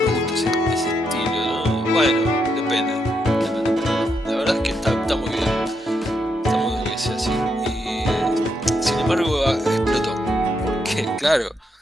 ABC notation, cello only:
X:1
M:4/4
L:1/8
Q:1/4=150
K:A
V:1 name="Cello"
G2 F2 E D E z | z E2 D C4 | z8 | z8 |
z8 | z8 | F,8 |]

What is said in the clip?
me gusta ese, estilo, ¿no? Bueno, depende, depende, pero la verdad es que está, está muy bien. Está muy bien que sea así. Y sin embargo explotó. Porque, claro,